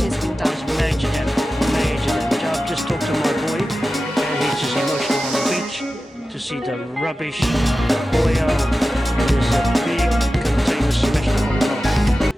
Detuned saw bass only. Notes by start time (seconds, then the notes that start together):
Already playing: A#1
0.34 A#1
0.68 A#1
1.04 A#1
1.50 A#1
1.84 A#1
2.20 A#1
2.54 A#1
2.90 A#1
3.36 A#1
3.70 G#1
4.06 G#1
4.40 G#1
4.76 G#1
5.23 G#1
7.42 A#1
7.78 A#1
8.13 A#1
8.48 A#1
8.95 A#1
9.29 A#1
9.64 A#1
9.98 A#1
10.34 A#1
10.80 A#1
11.14 G#1
11.50 G#1
11.84 G#1
12.20 G#1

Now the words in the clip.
has been Oh, done? it's major damage, major damage. I've just talked to my boy, and he's just emotional on the beach to see the rubbish, the oil, and there's a big container smashed up on the rocks,